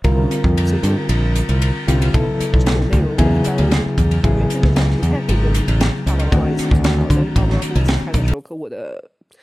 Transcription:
0.04 C2 D3 G3 C4 F4 A#4, kick, ride
0.31 hi-hat pedal, ride
0.44 F2, kick
0.57 ride
0.83 G2, hi-hat pedal, ride
1.09 A#1, ride
1.35 hi-hat pedal, ride
1.49 C2, ride
1.62 ride
1.88 C2 D3 G3 C4 F4 G4, hi-hat pedal, ride
2.02 ride
2.14 B1 C#3 F#3 B3 E4 A4, kick, ride
2.40 muted fingered electric bass stroke, hi-hat pedal, ride
2.53 B1, kick
2.66 snare, ride
2.81 snare
2.93 D2, kick, hi-hat pedal, ride
3.18 E2 C#3 F#3 B3 E4 G#4, kick, ride
3.44 muted fingered electric bass stroke, hi-hat pedal, ride
3.58 D2, ride
3.71 snare, ride
3.86 muted fingered electric bass stroke
3.98 E2, kick, hi-hat pedal, ride
4.11 ride
4.24 A1 C#3 F#3 B3 E4 G#4, kick, ride
4.50 hi-hat pedal, ride
4.63 C#2, kick, snare
4.76 snare, ride
4.90 snare
5.02 E2, hi-hat pedal, ride
5.29 G#1, ride
5.54 hi-hat pedal, ride
5.68 A1, ride
5.80 snare, ride
6.06 C#2, hi-hat pedal, ride
6.19 ride
6.32 D2 D#3 A3 C4 D4 F#4, kick, ride
6.59 muted fingered electric bass stroke, snare, hi-hat pedal, ride
6.71 D2, kick
6.84 snare, ride
7.10 D3, kick, hi-hat pedal, ride
7.36 A1, kick, ride
7.50 snare
7.62 muted fingered electric bass stroke, hi-hat pedal, ride
7.75 C2, ride
7.88 snare, ride
8.02 muted fingered electric bass stroke
8.14 B1, kick, hi-hat pedal, ride
8.28 ride

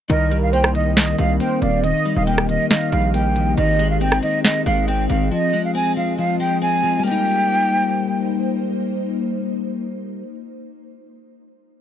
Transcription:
0.10 C2 D#3 C4 A#4 D#5, closed hi-hat
0.31 G3, closed hi-hat
0.42 F5
0.53 A#3 C5 G5, closed hi-hat
0.64 cross-stick
0.74 D#3 D#5, closed hi-hat
0.97 D#3 D#5, snare, closed hi-hat
1.19 C2 G3 F5, closed hi-hat
1.40 A#3 C5 G5, closed hi-hat
1.62 D#1 D#3 D5 F5, closed hi-hat
1.83 D#3 A#3 G4 D#5, closed hi-hat
2.05 G3, open hi-hat
2.16 D#1 F5
2.27 A#3 G5, closed hi-hat
2.38 cross-stick
2.49 D#3 D#5, closed hi-hat
2.70 D#3 D#5 F5, snare, closed hi-hat
2.92 A#1 G3 F5, closed hi-hat
3.14 A#3 G5, closed hi-hat
3.36 D#3, closed hi-hat
3.57 G#1 D#3 C4 G#4 D#5, closed hi-hat
3.79 G#3, closed hi-hat
3.90 F5
4.01 C4 G5, closed hi-hat
4.12 cross-stick
4.23 D#3 D#5, closed hi-hat
4.44 D#3 D#5, snare, closed hi-hat
4.66 G#1 G#3 F5, closed hi-hat
4.88 C4 G5, closed hi-hat
5.10 G#1 D#3 F5, closed hi-hat
5.32 F3 G#3 F4 D#5
5.53 G#3
5.65 F5
5.75 C4 G#5
5.97 F3 F5
6.18 F3 F5
6.40 G#3 G5
6.62 C4 G#5
6.83 F3
6.99 G3 A#3
7.05 A#3 C4 D#4 C5 G5
7.11 D#4

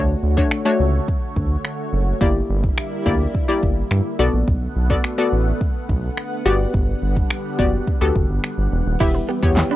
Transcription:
Already playing: D2 D3 A3 D4 F#4 C#5
0.23 D2
0.37 A3 D4 F#4 C#5, kick
0.51 finger snap
0.65 A3 D4 F#4 C#5
0.80 C#2
1.08 kick
1.36 D2, kick
1.65 finger snap
1.93 F#1
2.21 G1 G3 A#3 E4 G4 D5, kick
2.50 G1
2.64 kick
2.78 finger snap
3.06 D2 A#3 E4 G4 D5, kick
3.35 kick
3.48 A#3 E4 G4 D5
3.63 G1, kick
3.91 G2, finger snap
4.19 B1 A3 B3 F#4 A4 D5 F#5
4.33 A#1
4.48 B1, kick
4.76 B1
4.90 B3 F#4 A4 D5, kick
5.04 finger snap
5.18 B3 F#4 A4 D5
5.32 A1
5.61 kick
5.89 B1, kick
6.17 finger snap
6.45 G1 D3 G3 B3 F#4 G4 D5
6.74 G1, kick
7.02 G1
7.16 kick
7.30 finger snap
7.59 F#1 B3 F#4 G4 D5, kick
7.87 kick
8.01 D2 B3 F#4 G4 A4
8.15 F#1, kick
8.30 G1
8.44 finger snap
8.58 G1
8.72 E1
8.86 D#1
9.00 E1 E3 G3 B3 E4 G4 E5, kick, crash
9.14 B4, muted clean electric guitar stroke
9.29 B3 G4
9.43 E2 B3 E4 G4 C#5, kick
9.57 G4, snare, clap
9.71 D4 B5

